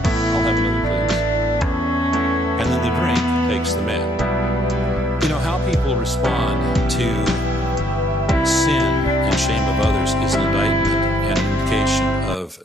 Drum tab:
CC |x-------|--------|--------|
HH |xxxxxxxx|xxxxxxxx|xxxxxxxx|
SD |--o--oo-|--o--oo-|--o--oo-|
BD |o--o----|---o-o--|o--o----|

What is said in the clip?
I'll have another, please. And then the drink takes the man. You know, how people respond to sin and shame of others is an indictment and an indication of